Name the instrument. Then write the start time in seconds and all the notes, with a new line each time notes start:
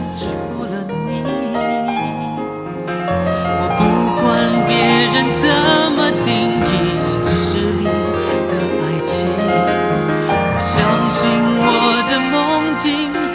grand piano
Already playing: F1 F2 G#5
0.21 G#3 C#4 F4
0.59 G#3 C#4 F4
0.89 D#1 D#2 A#4
1.07 C5
1.25 D#3 A#3 G4 C#5
1.54 D#5
1.61 D#3 A#3 G4 F5
1.88 G5
1.96 G#1 G#2 G#5
2.36 D#3 C4 G#4
2.74 D#3 C4 G#4
2.99 F5
3.08 F1 F2 C#5
3.26 D#5
3.44 F3 C#4 G#4 F5
3.70 G5
3.80 F3 C#4 G#4 G#5
4.07 A#5
4.17 F1 F2 D5
4.35 D#5
4.53 D3 A#3 G#4 F5
4.82 G5
4.89 D3 A#3 G#4 G#5
5.17 A#5
5.25 D#1 D#2 A#4
5.42 C5
5.62 D#3 A#3 G4 C#5
5.73 C5
5.85 C#5
5.97 D#5
6.07 G#1 G#2 D#3 G#3 G#4 C5
6.27 F5
6.52 D#1 D#2 F5
6.97 D#3 C4 G#4 D#5
7.44 D#1 D#2 D#3 A#3 G4
7.85 G#2 G#4 C5 D#5
8.05 C#5
8.17 A#4
8.28 D#3 G#3 C4 D#4 G#4 C5
8.49 C#5
8.60 A#4
8.69 D#3 G#3 C4 D#4 G#4 C5
8.99 A#4
9.08 F2 F4 G#4 C5
9.26 C#5
9.38 D#5
9.48 D#3 G#3 C4 G#4 C5 F5
9.92 D#3 G#3 C4
10.29 F2 A#4 D5 G5
10.56 F5
10.73 D3 G#3 A#3
10.85 D#5
11.14 D3 G#3 A#3 G#4 A#4 D5
11.47 C5
11.57 D#3 G3 A#3 A#4
11.66 G#4 A#4
11.71 D#4 G4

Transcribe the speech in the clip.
除了你。我不管别人怎么定义现实里的爱情，我相信我的梦境